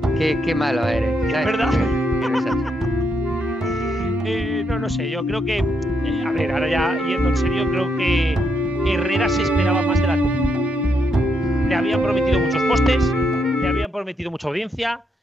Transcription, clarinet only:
\new Staff \with { instrumentName = "Clarinet" } { \time 7/4 \key f \major \tempo 4 = 151 e'2 c''4 bes'8 a'4 g'4. f'8 e'8~ | e'8 r8 f'8 g'8 a'4. r2. r8 | e'2 c''4 bes'8 a'4 g'4. f'8 e'8~ | e'8 r8 f'8 g'8 a'4. r2. r8 |
e'2 c''4 bes'8 a'4 g'8 a'8. bes'16 a'8. r16 | }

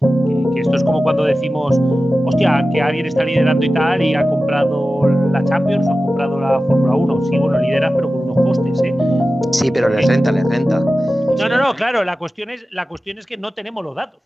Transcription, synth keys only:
\new Staff \with { instrumentName = "Synth keys" } { \clef bass \time 4/4 \key bes \minor \tempo 4 = 144 <des f bes c'>8 r16 <des f bes c'>8 r16 <des f bes c'>4~ <des f bes c'>16 r4 r16 | <c f bes c'>4 r8 <c f bes ees'>16 <c f bes c'>4~ <c f bes c'>16 r4 | <des f bes c'>8 r16 <des f bes c'>8 r16 <des f bes ees'>4~ <des f bes ees'>16 r4 r16 | <des ges bes des'>4 r8 <des ges bes des'>16 <des ges bes des'>4~ <des ges bes des'>16 r4 |
<des f bes c'>8 r16 <des f bes c'>8 r16 <des f bes c'>4~ <des f bes c'>16 r4 r16 | <c f bes c'>4 r8 <c f bes ees'>16 <c f bes c'>4~ <c f bes c'>16 r4 | <des f bes c'>8 r16 <des f bes c'>8 r16 <des f bes ees'>4~ <des f bes ees'>16 r4 r16 | }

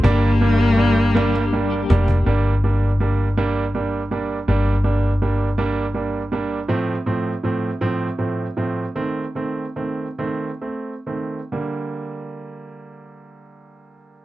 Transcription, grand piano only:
\new Staff \with { instrumentName = "Grand piano" } { \time 6/8 \key g \minor \tempo 4. = 54 <g bes d'>8 <g bes d'>8 <g bes d'>8 <g bes d'>8 <g bes d'>8 <g bes d'>8 | <g bes d'>8 <g bes d'>8 <g bes d'>8 <g bes d'>8 <g bes d'>8 <g bes d'>8 | <g bes d'>8 <g bes d'>8 <g bes d'>8 <g bes d'>8 <g bes d'>8 <g bes d'>8 | <a, f a c'>8 <a, f a c'>8 <a, f a c'>8 <a, f a c'>8 <a, f a c'>8 <a, f a c'>8 |
<ees a c'>8 <ees a c'>8 <ees a c'>8 <ees a c'>8 <a c'>8 <ees a c'>8 | <d g bes>2. | }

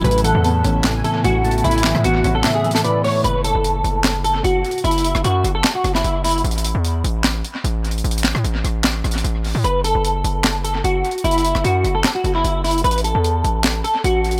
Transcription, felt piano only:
\new Staff \with { instrumentName = "Felt piano" } { \clef bass \time 4/4 \key fis \minor \tempo 4 = 150 a,8 e8 b8 cis'8 a,8 e8 a,8 a8 | a,8 e8 b8 cis'8 a,8 e8 a,8 a8 | r1 | r1 |
r1 | r1 | r1 | r1 |
r1 | }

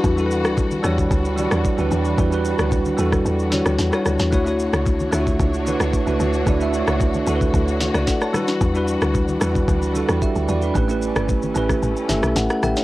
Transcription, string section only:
\new Staff \with { instrumentName = "String section" } { \time 4/4 \key e \dorian \tempo 4 = 112 << { <e d'>1~ | <e d'>1 | <a d' cis''>1~ | <a d' cis''>2.~ <a d' cis''>8 <e d'>8~ |
<e d'>1 | <a cis'>1 | } \\ { <g fis'>1~ | <g fis'>1 | fis'1~ | fis'2.~ fis'8 g8~ |
g1~ | g1 | } >> }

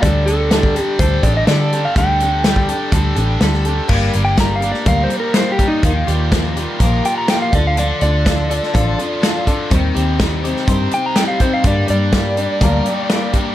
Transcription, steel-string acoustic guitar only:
\new Staff \with { instrumentName = "Steel-string acoustic guitar" } { \time 4/4 \key g \minor \tempo 4 = 124 <d g d' g' a'>8 <d' g' a'>8 <d g d' g' a'>8 <d' g' a'>8 <g d' g' a'>8 <d' g' a'>8 <d g d' g' a'>8 <d' g' a'>8 | <d g d' g' a'>8 <d' g' a'>8 <d g d' g' a'>8 <d' g' a'>8 <g d' g' a'>8 <d' g' a'>8 <d g d' g' a'>8 <d' g' a'>8 | <g, d g bes g' bes'>8 <g bes g' bes'>8 <g bes g' bes'>8 <g bes g' bes'>8 <g, d g bes g' bes'>8 <g bes g' bes'>8 <g bes g' bes'>8 <g bes g' bes'>8 | <ees f bes f' g'>8 <bes f' g'>8 <f bes f' g'>8 <bes f' g'>8 <ees f bes f' g'>8 <bes f' g'>8 <f bes f' g'>8 <d' f' a'>8 |
<d f d' f' a'>8 <d' f' a'>8 <f d' f' a'>8 <d' f' a'>8 <d f d' f' a'>8 <d' f' a'>8 <f d' f' a'>8 <d' f' a'>8 | <ees g c' ees' g'>8 <c' ees' g'>8 <g c' ees' g'>8 <c' ees' g'>8 <ees g c' ees' g'>8 <c' ees' g'>8 <g c' ees' g'>8 <c' ees' g'>8 | <g, d g bes d' g'>8 <g bes d' g'>8 <g bes d' g'>8 <g bes d' g'>8 <g, d g bes d' g'>8 <g bes d' g'>8 <g bes d' g'>8 <g bes d' g'>8 | }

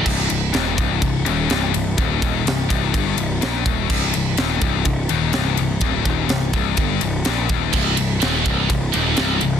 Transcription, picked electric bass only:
\new Staff \with { instrumentName = "Picked electric bass" } { \clef bass \time 4/4 \key c \minor \tempo 4 = 125 c,,8 c,,8 ees,,8 c,,8 c,,8 ees,,8 c,,8 c,,8 | d,,8 ees,,8 c,,8 c,,8 g,,8 c,,8 bes,,8 ees,,8 | c,,8 c,,8 ees,,8 c,,8 c,,8 ees,,8 c,,8 c,,8 | d,,8 ees,,8 c,,8 c,,8 g,,8 c,,8 bes,,8 ees,,8 |
c,,8 c,,8 ees,,8 c,,8 c,,8 ees,,8 c,,8 c,,8 | }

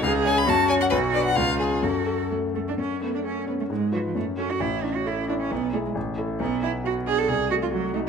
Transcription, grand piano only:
\new Staff \with { instrumentName = "Grand piano" } { \time 2/4 \key fis \minor \tempo 4 = 134 cis,8 <cis' cis''>8 fis,8 <cis' cis''>8 | b,,8 <d' b'>8 cis,8 <cis' gis'>8 | fis,8 a'8 a8 a'8 | fis,8 a8 a'8 cis'8 |
gis,8 <eis' b'>8 fis,8 <fis' a'>8 | a,,8 cis'8 a'8 e'8 | b,,8 <e' gis'>8 a,,8 <e' a'>8 | b,,8 b8 fis'8 d'8 |
c,8 a8 ges'8 ees'8 | }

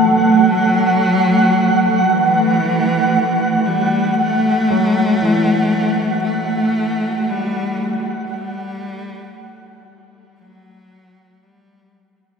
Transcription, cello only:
\new Staff \with { instrumentName = "Cello" } { \clef bass \time 4/4 \key fis \phrygian \tempo 4 = 58 fis2 e4. g8 | a2 a4 g8. r16 | g4. r8 fis4 g8. r16 | }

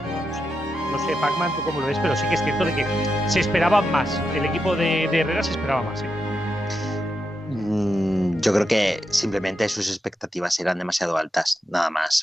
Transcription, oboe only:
\new Staff \with { instrumentName = "Oboe" } { \time 4/4 \key aes \major \tempo 4 = 123 des''2.~ des''8 r8 | c''2 c''4 c''4 | des''2 des''4 des''4 | c''2.~ c''8 r8 |
r1 | }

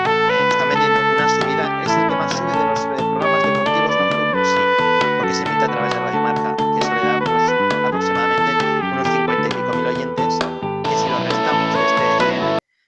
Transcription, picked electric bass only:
\new Staff \with { instrumentName = "Picked electric bass" } { \clef bass \time 4/4 \key a \mixolydian \tempo 4 = 134 a,,8. cis,16 a,,8 cis,4 b,,8 a,,8 cis,8 | a,,8. g,,16 e,,8 a,,4 a,,4 cis,8 | d,8. fis,16 d,8 fis,4 e,8 d,8 fis,8 | d,8. cis,16 b,,8 d,4 d,4 d,8 |
e,8. g,16 d,8 fis,4 e,8 d,8 fis,8 | e,8. d,16 b,,8 e,4 e,4 g,,8 | a,,8. b,,8 r16 a,,8. r16 a,,8 b,,8 g,,8 | }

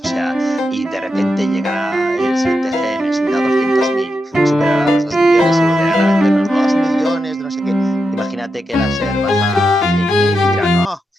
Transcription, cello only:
\new Staff \with { instrumentName = "Cello" } { \time 4/4 \key c \major \tempo 4 = 111 e'8 d'8 c'8 e'8 d'8 c'8 e'8 f'8 | g'8 f'8 e'8 d'8 g'4. r8 | f'8 e'8 d'8 f'8 e'4. d'8 | d'4 c'2~ c'8 r8 |
\key f \minor des,8 c,8 aes,8 g,8 f,8 aes,8 g,8 f,8 | }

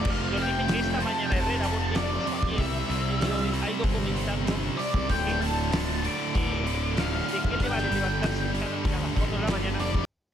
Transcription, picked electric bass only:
\new Staff \with { instrumentName = "Picked electric bass" } { \clef bass \time 4/4 \key f \major \tempo 4 = 96 f,,2 f,,4.~ f,,16 d,,16 | c,8 c,4. g,,4.~ g,,16 c,16 | d,,2 d,,4.~ d,,16 f,,16 | g,,8 g,,4. d,8 a,,8 g,,8 f,,8 | }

